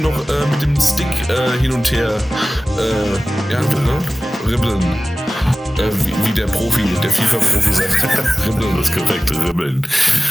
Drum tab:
RD |x-x-x-xxx-xxx-xx|x-x-x---x-x-x-x-|x-x-x-xxx---x-xx|x-x-x---x-x-x-x-|
HH |----------------|------o---------|----------------|------o---------|
SH |x-xxx-xxx-xxx-xx|x-xxx-xxx-xxx-xx|x-xxx-xxx-xxx-xx|x-xxx-xxx-xxx-xx|
CP |----x-------x---|----x-------x---|----x-------x---|----x-------x---|
SD |-oooo-------o---|-oooo----o-oo-oo|-oooo-------o---|-oooo----o-oo-o-|
BD |o----oo------o--|o----oo---------|o----oo------o--|o----oo--------o|

RD |x-x-x-xxx-xxx-xx|
HH |----------------|
SH |x-xxx-xxx-xxx-xx|
CP |----x-------x---|
SD |-oooo-------o---|
BD |o----oo------o--|